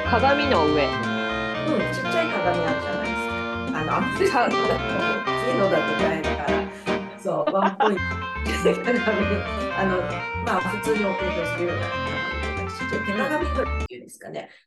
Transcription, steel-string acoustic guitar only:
X:1
M:4/4
L:1/16
Q:"Swing 16ths" 1/4=121
K:Fmix
V:1 name="Steel-string acoustic guitar"
z A,2 z A, B,2 C A,2 z3 C2 E | z B,2 z B, C2 D B,2 z3 C2 D | z A,2 z A, B,2 C A,2 z3 C2 E | [G,B,E] z [G,B,E] z [G,B,E] z2 [G,B,E] z8 |
z A,2 z A, z2 C A,2 z3 C2 z | z B,2 z B, C2 D B,2 z3 D2 F | z A,2 z A, B,2 C A,2 z3 C2 z |]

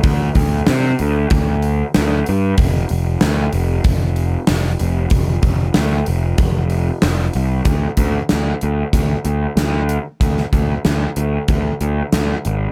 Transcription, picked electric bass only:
X:1
M:4/4
L:1/8
Q:1/4=94
K:F
V:1 name="Picked electric bass" clef=bass
D,, D,, C, D,, D,,2 D,, G,, | F,,, F,,, D,, F,,, F,,,2 F,,, F,,, | F,,, F,,, D,, F,,, F,,,2 F,,, C,, | D,, D,, D,, D,, D,, D,, D,,2 |
D,, D,, D,, D,, D,, D,, D,, ^G,,, |]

